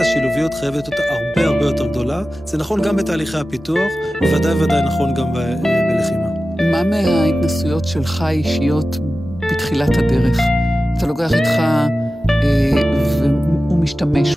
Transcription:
Already playing: A#1 A#2 A#3 F4 A4 A#4 D5 E5
0.92 D5
1.36 D2 D3 A3 E4 F4 D5
2.78 A3 E4 F4 D5
3.76 A4
4.15 A4
4.20 E2 E3 G3 D4 G4 A#4 C5
4.70 F5
5.62 G3 D4 E4 G4 E5
6.59 D5
7.04 F1 F2 A3 C4 F4 C5 D5
8.44 A3 C4 F4 D5
9.42 A4
9.87 A#1 D3 A#3 D4 F4 A#4
9.91 A#4
10.39 F5
11.30 A#2 D4 F4 A4 A#4 E5
12.24 A1
12.29 D5
12.71 D2 D3 F3 D4 E4 A4
12.76 D5
14.13 D3 F3 D4 E4 F4

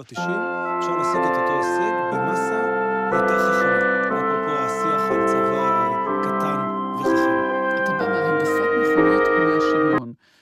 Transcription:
0.16 F2 F4 F5 A5
0.41 C4
0.65 F4 E5
0.91 C4
1.14 C3 C4 F4 A4 D5 A5
1.40 C4
1.63 F4 C5
1.89 C4
2.12 C2 C3 A4 F5
2.38 C4
2.62 F4
2.87 C4
3.11 C3 C4 F4 A4 B4 E5 D6
3.36 C4
3.61 F4 D5
3.86 C4
4.10 C2 C3 A4 E5 C6
4.35 C4
4.60 E4
4.84 C4
5.09 G3 C4 E4 G4 C6
5.34 C4
5.57 E4 B5
5.82 C4
6.06 G2 G3 G4 C6
6.32 C4
6.56 E4
6.80 C4
7.03 G3 C4 E4 G4 G5
7.27 C4
7.52 E4 C5
7.76 C4
7.99 G#2 A#4 F5
8.24 C4
8.48 D#4 D#5
8.72 C4
8.96 D#3 C4 D#4 G#4 D6
9.20 C4
9.45 D#4
9.68 C4
9.93 D#2 D#3 G#4 C6

